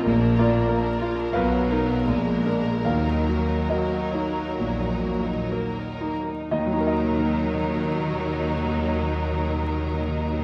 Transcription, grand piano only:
0.06 1.31 A#1 medium
0.38 0.88 A#3 soft
0.38 1.00 F4 soft
0.38 0.67 A#4 soft
0.38 1.32 D5 medium
0.68 1.21 A#4 soft
1.02 1.35 F4 soft
1.33 2.04 B1 medium
1.33 1.71 A#4 soft
1.33 2.80 B4 medium
1.33 2.79 F5 medium
1.72 2.04 D#4 soft
1.72 2.04 A#4 soft
2.08 2.83 A#1 soft
2.45 2.81 D4 soft
2.45 2.81 A#4 soft
2.85 4.53 D#2 soft
2.85 3.66 A#4 soft
2.85 3.65 F5 soft
3.28 3.96 F#3 soft
3.70 5.49 F#4 soft
3.70 4.40 A#4 soft
3.70 5.48 D#5 soft
4.14 4.85 D#4 soft
4.59 5.33 A#2 soft
5.05 5.82 F#3 soft
5.52 6.32 A#4 soft
6.01 6.51 D#4 soft
6.51 10.43 D#2 soft
6.51 6.71 D#4 soft
6.51 6.85 D#5 soft
6.58 10.43 D#3 soft
6.66 10.43 F#3 soft
6.73 10.43 D#4 soft
6.80 10.43 A#4 soft
6.87 10.43 D#5 soft

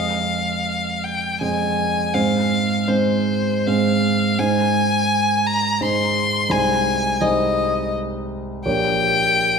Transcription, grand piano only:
0.00 1.37 F2 soft
0.00 1.37 G#3 soft
0.00 1.37 C4 soft
0.00 1.37 G#4 soft
1.41 2.12 F2 soft
1.41 2.12 G#3 soft
1.41 2.12 C4 soft
1.41 2.12 G#4 soft
2.14 2.86 G#2 soft
2.14 2.86 G#3 soft
2.14 2.86 C4 soft
2.14 2.86 C5 soft
2.88 3.65 G#2 soft
2.88 3.65 G#3 soft
2.88 3.65 C4 soft
2.88 3.65 C5 soft
3.67 4.38 G#2 soft
3.67 4.38 G#3 soft
3.67 4.38 C4 soft
3.67 4.37 C5 soft
4.39 5.78 G#2 soft
4.39 5.78 G#3 soft
4.39 5.78 D#4 soft
4.39 5.78 C5 soft
5.81 6.48 G#2 soft
5.81 6.48 G#3 soft
5.81 6.48 D#4 soft
5.81 6.48 C5 soft
6.49 7.19 C2 soft
6.49 7.19 G#3 soft
6.49 7.19 D#4 soft
6.49 7.19 C5 soft
7.21 8.62 C2 soft
7.21 8.62 G#3 soft
7.21 8.62 D#4 soft
7.21 8.62 C5 soft
8.66 9.58 A#1 soft
8.66 9.58 A#3 soft
8.66 9.58 G4 soft
8.66 9.58 C#5 soft

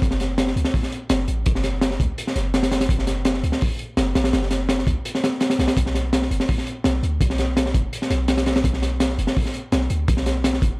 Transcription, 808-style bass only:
0.02 0.55 F#1 loud
0.56 0.64 C#2 loud
1.10 1.26 F#1 medium
1.28 1.44 A1 medium
1.47 1.99 F#1 loud
2.00 2.08 C#2 loud
2.36 2.88 F#1 loud
2.89 3.42 F#1 loud
3.43 3.52 C#2 loud
3.97 4.14 F#1 medium
4.15 4.32 A1 medium
4.33 4.86 F#1 loud
4.87 4.95 C#2 loud
5.59 5.67 B1 loud
5.77 6.29 B1 loud
6.31 6.39 F#1 loud
6.85 7.01 B1 medium
7.03 7.19 D2 medium
7.21 7.73 B1 loud
7.75 7.83 F#1 loud
8.11 8.63 B1 loud
8.64 9.17 B1 loud
9.18 9.26 F#1 loud
9.72 9.88 B1 medium
9.90 10.06 D2 medium
10.08 10.61 B1 loud
10.62 10.70 F#1 loud

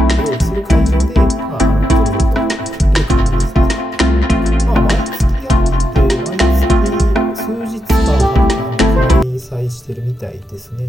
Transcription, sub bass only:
0.00 0.19 B1 medium
0.40 0.52 A1 loud
0.70 1.05 C2 loud
1.16 1.26 C2 loud
1.60 1.83 G1 medium
2.80 3.03 G1 loud
3.10 3.45 F1 loud
3.56 3.67 F1 loud
4.00 4.23 C2 medium
4.30 4.77 A1 medium
4.76 4.99 G1 medium
5.20 5.32 F1 loud
5.50 5.85 F1 loud
5.96 6.07 F1 loud
6.40 6.63 C2 medium
7.90 8.25 C2 loud
8.36 8.46 C2 loud
8.80 9.03 G1 loud
9.10 9.22 C2 loud

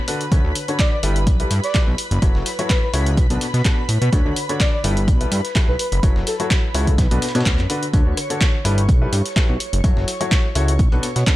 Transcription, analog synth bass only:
0.32 0.41 D2 medium
0.44 0.53 D2 loud
1.03 1.28 G1 medium
1.27 1.45 B1 medium
1.51 1.60 G2 medium
1.87 1.95 B1 medium
2.11 2.19 F#1 loud
2.22 2.32 F#1 loud
2.35 2.43 F#1 loud
2.93 3.19 C#2 medium
3.17 3.27 B1 loud
3.30 3.38 B1 medium
3.54 3.62 B2 medium
3.89 3.98 A2 medium
4.02 4.10 B2 medium
4.13 4.22 D2 loud
4.25 4.34 D2 loud
4.84 5.09 G1 medium
5.08 5.26 B1 medium
5.32 5.41 G2 medium
5.68 5.76 B1 medium
5.92 6.00 F#1 loud
6.03 6.13 F#1 loud
6.16 6.24 F#1 loud
6.74 7.00 C#2 medium
6.98 7.08 B1 loud
7.11 7.19 B1 medium
7.35 7.43 B2 medium
7.46 7.60 D2 loud
7.59 7.67 F#2 medium
7.93 8.03 D2 medium
8.06 8.15 D2 loud
8.65 8.90 G1 medium
8.89 9.07 B1 loud
9.13 9.22 G2 medium
9.49 9.57 B1 medium
9.73 9.81 F#1 loud
9.84 9.94 F#1 loud
9.97 10.05 F#1 loud
10.56 10.81 C#2 medium
10.79 10.89 B1 loud
10.92 11.00 B1 medium
11.16 11.24 B2 medium

